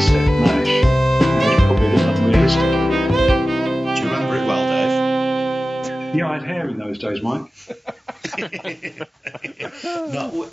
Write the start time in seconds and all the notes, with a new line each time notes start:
Already playing: D4 G4 B4
0.00 A4
0.08 D2 D3, kick, closed hi-hat
0.27 B4, kick
0.44 D3 G3 B3 G4, snare, closed hi-hat
0.65 B4, closed hi-hat
0.83 C2 C3 C5, kick, closed hi-hat
1.20 E3 G3 C4 E4 G4 B4, snare, closed hi-hat
1.40 C5 D5, closed hi-hat
1.57 G2 C5, kick, closed hi-hat
1.77 A4, kick
1.95 E3 G3 C4 E4 C5, snare, closed hi-hat
2.16 closed hi-hat
2.33 C2 C3 E3 G3 C4 E4 G4 C5, kick, crash
2.54 C5
2.72 G4
2.90 D#4
3.09 C5, mid tom
3.19 floor tom
3.28 G4, kick
3.47 D#4
3.65 C5
3.85 G4
4.04 D#4
4.21 C4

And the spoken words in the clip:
step mash, you know, is probably a little unrealistic with it. Do you remember it well, Dave? Yeah, I had hair in those days, Mike. no,